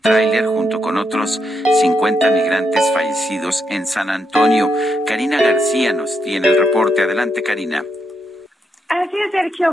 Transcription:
\new Staff \with { instrumentName = "Handbells" } { \time 4/4 \key a \major \tempo 4 = 57 << { <a' e''>4. <a' fis''>8 <a' e''>8 <cis'' a''>4. | <a' fis''>4 <gis' e''>4 <fis' d''>2 | } \\ { a4 cis'4 cis'2 | d'4 fis'4 a'2 | } >> }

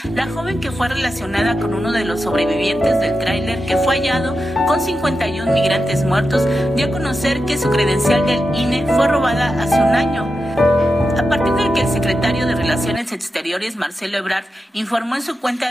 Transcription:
\new Staff \with { instrumentName = "Grand piano" } { \time 3/4 \key a \major \tempo 4 = 70 << { r2 r8 <b' d''>8 | <cis'' e''>4 <cis'' fis''>4 <fis'' a''>4 | <cis'' e''>4 <a' cis''>4 r8 <gis' b'>8 | <b' d''>4 <b' e''>4 <e'' g''>4 |
<b' d''>4 <g' b'>4 r4 | } \\ { a,,16 b'16 e,16 b'16 e'16 b'16 a,,16 gis'16 a,16 gis'16 d'16 gis'16 | a,,16 fis'16 e,16 fis'16 cis'16 fis'16 e,16 fis'16 cis'16 fis'16 e,16 fis'16 | fis,,16 fis'16 cis,16 fis'16 b16 fis'16 cis,16 fis'16 b16 fis'16 cis,16 fis'16 | g,,16 e'16 d,16 e'16 b16 e'16 d,16 e'16 b16 e'16 d,16 e'16 |
e,,16 e'16 b,,16 e'16 b16 e'16 b,,16 e'16 b16 e'16 b,,16 e'16 | } >> }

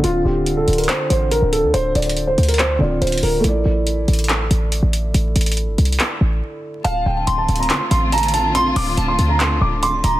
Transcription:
<<
  \new Staff \with { instrumentName = "Synth bell" } { \time 4/4 \key d \minor \tempo 4 = 141 r1 | r1 | r1 | r1 |
a''4 c'''2 a''8 bes''8 | c'''4 a''2 d'''8 c'''8 | }
  \new Staff \with { instrumentName = "Grand piano" } { \time 4/4 \key d \minor f'8 g'8. a'8 bes'16 c''8 c''8 bes'8 a'8 | c''8 d''8. c''8 bes'16 c''8 d''8 c''8 bes'8 | r1 | r1 |
f''8 g''8. a''8 bes''16 c'''8 c'''8 bes''8 a''8 | c'''8 d'''8. c'''8 bes''16 c'''8 d'''8 c'''8 bes''8 | }
  \new Staff \with { instrumentName = "Felt piano" } { \time 4/4 \key d \minor <d c' f'>1~ | <d c' f'>2~ <d c' f'>8 <d c' f'>4. | <a e' d''>1~ | <a e' d''>1 |
r1 | r1 | }
  \new Staff \with { instrumentName = "String section" } { \time 4/4 \key d \minor r1 | r1 | r1 | r1 |
<d a c' f'>1~ | <d a c' f'>1 | }
  \new Staff \with { instrumentName = "808-style bass" } { \clef bass \time 4/4 \key d \minor d,,8 d,,4 d,,8 r8 a,,8. d,,8 d,16 | d,,8 d,,4 d,4 d,,8 d,,8 d,,8 | a,,8 a,,4 a,,4 a,,8. a,,8. | a,,8 a,,8. g,,16 c,8 r8 a,,8 r4 |
d,,8 d,,8 d,,8 d,,8 r8 a,,4.~ | a,,8 d,,8 d,,8 d,4 d,,4 d,,8 | }
  \new DrumStaff \with { instrumentName = "Drums" } \drummode { \time 4/4 hh4 hh8 hh32 hh32 hh32 hh32 <hc hh>8 hh8 hh8 hh8 | \tuplet 3/2 { hh16 r16 r16 hh16 hh16 hh16 } hh8 hh32 hh32 hh32 hh32 <hc hh>4 hh32 hh32 hh32 hh32 hho8 | hh4 hh8 hh32 hh32 hh32 hh32 <hc hh>8 hh8 hh8 hh8 | hh8 hh32 hh32 hh32 hh32 \tuplet 3/2 { hh16 r16 r16 hh16 hh16 hh16 } <hc hh>4 r4 |
hh4 \tuplet 3/2 { hh16 r16 r16 hh16 hh16 hh16 } <hc hh>8 hh8 hh32 hh32 hh32 hh32 hh8 | hh8 hho8 hh8 hh8 <hc hh>4 hh8 hh8 | }
>>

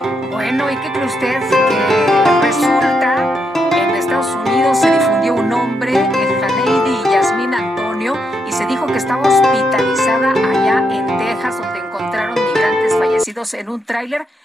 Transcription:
<<
  \new Staff \with { instrumentName = "Resonator guitar played with a steel bar" } { \time 12/8 \key f \lydian \tempo 4. = 109 r1 c''8 b'8 a'8 g'8 | f'8 d'8 c'8 c'4. r8 e'8 f'2 | g'4 e'2~ e'8 r8 g'8 c''4 b'8 | a'4 g'8 f'2~ f'8 r2 |
r4 g'8 c''4 b'8 c''4 a'8 g'4.~ | g'4 r2 r8 b'8 a'2 | }
  \new Staff \with { instrumentName = "Kora" } { \time 12/8 \key f \lydian e''8 e''16 f''16 g''16 a''16 a'16 b'16 c''16 d''16 c''16 b'16 a'16 g'16 b'16 a'16 g'16 f'16 g'16 f'16 e'16 d'16 f'16 e'16~ | e'16 r16 e''8 f'4. r8 d''4. a'4 e''8~ | e''8 b'8 c'4. r8 a'4. e'4 b'8~ | b'8 e''4. r4 d''4. a'4 e''8~ |
e''8 b'8 c'4. r8 a'4. e'4 b'8~ | b'8 e''8 f'4. r8 d''4. a'4 e''8 | }
  \new Staff \with { instrumentName = "Kora" } { \clef bass \time 12/8 \key f \lydian c4 r8 c'4 c4 r8 g4 c4 | f4 r8 f'4 f4 r8 c'4 f4 | c4 r8 c'4 c4 r8 g4 c4 | f4 r8 f'4 f4 r8 c'4 f4 |
c4 r8 c'4 c4 r8 g4 c4 | f4 r8 f'4 f4 r8 c'4 f4 | }
>>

